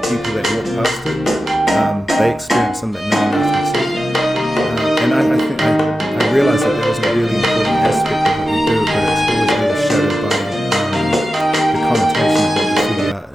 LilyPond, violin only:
\new Staff \with { instrumentName = "Violin" } { \time 4/4 \key bes \major \tempo 4 = 146 r1 | r2. ees''4 | g''4 f''8 ees''8 ees''8 ees''4 ees''8~ | ees''8 r2 r8 d''4 |
c''4 d''8 ees''4 g''4 g''8~ | g''8 bes''4 aes''4. d''4 | c''8 c''8 d''8 ees''4 f''4 g''8~ | g''8 g''4 aes''4. ees''4 | }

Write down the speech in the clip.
people that walk past it, um, they experience something that no one else would see. Um, and I, I think I I realized that that was a really important aspect of what we do, but it's always overshadowed by um, the connotation of what graffiti art